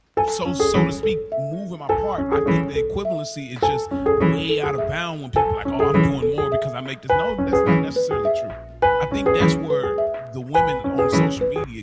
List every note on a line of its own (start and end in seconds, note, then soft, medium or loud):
0.17 0.36 A4 medium
0.17 0.36 G#5 medium
0.45 0.64 C#4 soft
0.59 0.79 G#4 medium
0.59 0.79 A4 medium
0.74 0.85 E3 soft
0.74 0.93 C#4 soft
1.03 1.22 A4 medium
1.32 1.51 E5 medium
1.89 2.09 A4 medium
1.89 2.08 G#5 medium
2.18 2.37 C#4 soft
2.32 2.51 G#4 medium
2.32 2.52 A4 medium
2.46 2.58 E3 soft
2.46 2.66 C#4 soft
2.76 2.95 A4 medium
3.05 3.24 E5 medium
3.62 3.82 A4 medium
3.62 3.82 G#5 medium
3.91 4.10 C#4 soft
4.06 4.25 G#4 medium
4.06 4.25 A4 medium
4.20 4.32 E3 soft
4.20 4.39 C#4 soft
4.49 4.68 A4 medium
4.63 4.83 G#4 soft
4.78 4.97 E5 medium
5.36 5.55 A4 medium
5.36 5.55 G#5 medium
5.65 5.84 C#4 medium
5.79 5.98 G#4 medium
5.79 5.98 A4 medium
5.94 6.05 E3 medium
5.94 6.13 C#4 medium
6.22 6.41 A4 medium
6.38 6.56 G#4 medium
6.52 6.70 E5 medium
7.09 7.28 B4 medium
7.09 7.28 G#5 medium
7.38 7.57 C#4 medium
7.53 7.71 G#4 medium
7.53 7.71 B4 medium
7.67 7.78 E3 medium
7.67 7.86 C#4 medium
7.96 8.15 B4 medium
8.11 8.29 G#4 medium
8.25 8.44 E5 medium
8.82 9.01 B4 medium
8.82 9.01 G#5 medium
9.12 9.30 C#4 medium
9.26 9.45 G#4 medium
9.26 9.44 B4 medium
9.40 9.51 E3 medium
9.40 9.59 C#4 medium
9.70 9.88 B4 medium
9.83 10.02 G#4 soft
9.98 10.17 E5 medium
10.55 10.74 B4 medium
10.55 10.74 G#5 medium
10.84 11.03 C#4 medium
10.98 11.17 G#4 medium
10.98 11.17 B4 medium
11.13 11.24 E3 medium
11.13 11.32 C#4 medium
11.41 11.60 B4 medium
11.56 11.64 G#4 medium